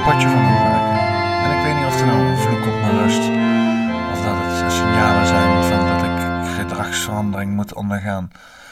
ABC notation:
X:1
M:4/4
L:1/16
Q:1/4=57
K:F
V:1 name="Violin"
a12 b2 g2 | a16 |]
V:2 name="Violin"
a4 f4 e d c e4- e | c16 |]
V:3 name="Viola"
F2 E2 F4 G2 A2 G2 F E | F16 |]
V:4 name="Cello" clef=bass
C,2 A,,2 G,,2 F,,2 C,2 A,,2 B,,4 | F,,16 |]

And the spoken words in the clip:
potje van aan het maken. En ik weet niet of er nou een vloek op me rust, of dat het signalen zijn van dat ik gedragsverandering moet ondergaan.